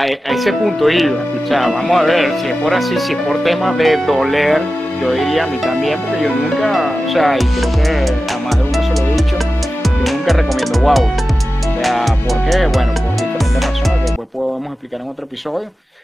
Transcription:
0.29 B2 F#3 B3 D4 B4
0.52 E4 E5
0.96 D4 D5
1.63 E4 E5
2.07 D4 D5
2.29 E4 E5
2.52 D4 D5
2.74 B3 B4
2.96 C#4 C#5
3.18 D4 D5
3.63 B3 B4
3.85 F#2 C#4 F#4 A4 F#5
4.07 A4 A5
4.52 E4 E5
5.18 F#4 F#5
5.63 A2 E3 C#4 E4 E5, swell
5.85 F#4 F#5
6.07 E4 E5
6.29 B3 B4
6.52 C#4 C#5
6.74 E4 E5
7.18 C#4 C#5
7.40 B1 F#3 B3 D4 B4, kick, closed hi-hat, crash
7.63 E4 E5, cross-stick, closed hi-hat
7.74 B1, kick
7.85 closed hi-hat
8.07 D4 D5, closed hi-hat
8.29 clap, closed hi-hat
8.52 B1, kick, closed hi-hat
8.74 E4 E5, closed hi-hat
8.96 closed hi-hat
9.18 B1 D4 D5, kick, closed hi-hat
9.40 E4 E5, cross-stick, closed hi-hat
9.63 D4 D5, closed hi-hat
9.85 D2 B3 B4, kick, closed hi-hat
10.06 C#4 C#5, cross-stick, clap, closed hi-hat
10.29 B1 D4 D5, kick, closed hi-hat
10.52 closed hi-hat
10.59 cross-stick, closed hi-hat
10.66 closed hi-hat
10.74 B1 B3 B4, kick, closed hi-hat
10.96 F#1 A3 C#4 F#4 F#5, kick, closed hi-hat
11.18 A4 A5, cross-stick, closed hi-hat
11.29 F#1, kick
11.40 closed hi-hat
11.63 E4 E5, closed hi-hat
11.84 clap, closed hi-hat
12.07 F#1, kick, closed hi-hat
12.29 F#4 F#5, closed hi-hat
12.52 closed hi-hat
12.74 A1 E3 C#4 E4 E5, kick, closed hi-hat
12.96 F#4 F#5, cross-stick, closed hi-hat
13.07 A2
13.18 E4 E5, closed hi-hat
13.40 A1 B3 B4, kick, open hi-hat
13.62 C#4 C#5, clap, closed hi-hat
13.85 A1 E4 E5, kick, closed hi-hat
14.07 closed hi-hat

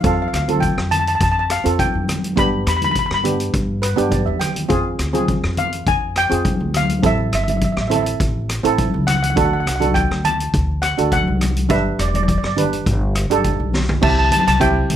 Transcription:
0.00 F2 C4 F4 F5, kick, closed hi-hat
0.05 A4 F5
0.14 F5
0.22 F5
0.28 F5
0.33 D2 F5, cross-stick, closed hi-hat
0.42 F5
0.48 C4 F4 A4, closed hi-hat, high conga, low conga
0.60 G5, kick, closed hi-hat
0.78 F2, cross-stick
0.91 A5, closed hi-hat, low conga
1.00 A5
1.07 A5, closed hi-hat
1.15 A5
1.20 F2 A5, kick, closed hi-hat
1.32 A5
1.39 A5
1.50 F5, cross-stick, closed hi-hat
1.64 F2 C4 F4 A4, closed hi-hat
1.79 G5, kick, closed hi-hat, high conga
1.94 F2, high conga
2.08 cross-stick, closed hi-hat, high conga, low conga
2.23 closed hi-hat, high conga
2.36 G2 B3 D4 G4 B5, kick, closed hi-hat
2.67 E2 B5, cross-stick, closed hi-hat
2.77 B5
2.82 B5, closed hi-hat, high conga, low conga
2.91 B5, kick, closed hi-hat
2.99 B5
3.06 B5
3.11 G2 B5, cross-stick
3.23 B3 D4 G4, closed hi-hat, low conga
3.40 closed hi-hat
3.54 G2, kick, closed hi-hat
3.82 B4, cross-stick, closed hi-hat
3.96 G2 B3 D4 G4, closed hi-hat, high conga
4.11 D5, kick, closed hi-hat, high conga
4.26 E2 E5, high conga
4.39 G5, cross-stick, closed hi-hat, low conga
4.56 closed hi-hat, low conga
4.69 F2 C4 F4 G#4, kick, closed hi-hat
4.99 D2, cross-stick, closed hi-hat
5.13 C4 F4 G#4, closed hi-hat, high conga, low conga
5.28 kick, closed hi-hat
5.44 F2, cross-stick
5.57 F5, closed hi-hat, low conga
5.72 closed hi-hat
5.87 F2 G#5, kick, closed hi-hat
6.16 G5, cross-stick, closed hi-hat
6.30 F2 C4 F4 G#4, closed hi-hat
6.45 kick, closed hi-hat, high conga
6.60 D2, high conga
6.74 F5, cross-stick, closed hi-hat, high conga, low conga
6.89 closed hi-hat, high conga
7.02 A1 C4 E4 A4 E5, kick, closed hi-hat
7.33 G1 E5, cross-stick, closed hi-hat
7.44 E5
7.48 E5, closed hi-hat, high conga, low conga
7.57 E5
7.61 E5, kick, closed hi-hat
7.72 E5
7.77 A1, cross-stick
7.81 E5
7.88 C4 E4 A4 E5, closed hi-hat, low conga
7.96 E5
8.03 E5, closed hi-hat
8.20 A1, kick, closed hi-hat
8.49 cross-stick, closed hi-hat
8.63 A1 C4 E4 A4, closed hi-hat
8.78 kick, closed hi-hat, high conga
8.94 C#2, high conga
9.07 F#5, cross-stick, closed hi-hat, high conga, low conga
9.15 F#5
9.23 F#5, closed hi-hat, high conga
9.30 F#5
9.36 D2 D4 F#4 A4 F#5, kick, closed hi-hat
9.45 F#5
9.53 F#5
9.60 F#5
9.66 C2 F#5, cross-stick, closed hi-hat
9.76 F#5
9.80 D4 F#4 A4, closed hi-hat, high conga, low conga
9.94 G5, kick, closed hi-hat
10.11 D2, cross-stick
10.24 A5, closed hi-hat, low conga
10.40 closed hi-hat
10.54 D2, kick, closed hi-hat
10.82 F#5, cross-stick, closed hi-hat
10.98 D2 D4 F#4 A4, closed hi-hat
11.12 F#5, kick, closed hi-hat, high conga
11.27 C2, high conga
11.41 cross-stick, closed hi-hat, high conga, low conga
11.56 closed hi-hat, high conga
11.69 G1 D4 G4 B4 E5, kick, closed hi-hat
11.99 E1 D5, cross-stick, closed hi-hat
12.08 D5
12.14 D5, closed hi-hat, high conga, low conga
12.23 D5
12.28 D5, kick, closed hi-hat
12.38 D5
12.43 G1 D5, cross-stick
12.57 D4 G4 B4, closed hi-hat, low conga
12.73 closed hi-hat
12.86 G1, kick, closed hi-hat
13.15 cross-stick, closed hi-hat
13.30 G1 D4 G4 A4, closed hi-hat, high conga
13.44 kick, closed hi-hat, high conga
13.60 B1, high conga
13.73 snare, low conga
13.88 floor tom, low conga
14.01 C2 C4 E4 G4 E5 A5, kick, crash, low conga
14.10 A5
14.19 A5
14.25 A5
14.31 A5, closed hi-hat, high conga, low conga
14.40 A5
14.47 C2 A5, cross-stick, closed hi-hat
14.60 C4 E4 G4 E5 G5, kick, closed hi-hat
14.90 C2, closed hi-hat, high conga, low conga

